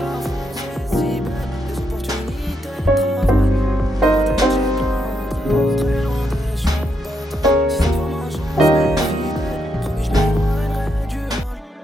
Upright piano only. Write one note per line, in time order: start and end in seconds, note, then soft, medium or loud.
0.00 0.93 C#3 medium
0.00 0.90 G3 soft
0.00 0.94 B3 soft
0.00 1.68 F4 medium
0.00 0.95 G4 medium
0.00 0.95 G#4 medium
0.00 0.95 A#4 medium
0.00 0.95 B4 medium
0.90 5.50 A#2 soft
0.90 5.50 G3 soft
0.90 5.51 A#3 soft
0.95 3.28 D#4 medium
2.87 3.23 C#4 medium
2.87 3.23 C#5 medium
3.29 3.99 C4 medium
3.29 3.99 D#4 medium
3.29 3.99 G4 medium
3.29 3.99 C5 medium
4.02 4.38 D#4 medium
4.02 4.38 A#4 medium
4.02 4.38 C5 medium
4.02 4.38 D#5 medium
4.42 5.13 C4 medium
4.42 5.13 D#4 medium
4.42 5.13 G4 medium
4.42 5.13 C5 medium
5.45 7.78 C#3 soft
5.45 7.80 G#3 soft
5.52 7.81 A#3 soft
5.52 7.43 C#4 medium
7.44 7.81 C#4 medium
7.44 7.81 G#4 medium
7.44 7.81 A#4 medium
7.44 7.81 C#5 medium
7.84 8.57 A#3 soft
7.84 8.56 F4 soft
7.84 8.57 G4 soft
7.84 8.56 A#4 medium
8.57 10.09 D#3 medium
8.57 10.14 G3 medium
8.57 10.14 C#4 medium
8.57 8.97 D#4 medium
8.57 8.99 F4 medium
8.57 8.97 G4 medium
8.57 8.97 A#4 medium
8.57 8.97 D#5 medium
9.00 9.74 A#3 soft
9.00 9.74 F4 soft
9.00 9.74 G4 soft
9.00 9.74 A#4 soft
10.11 11.43 D#3 soft
10.11 11.43 G#3 soft
10.15 11.43 A#3 soft
10.15 11.43 G5 medium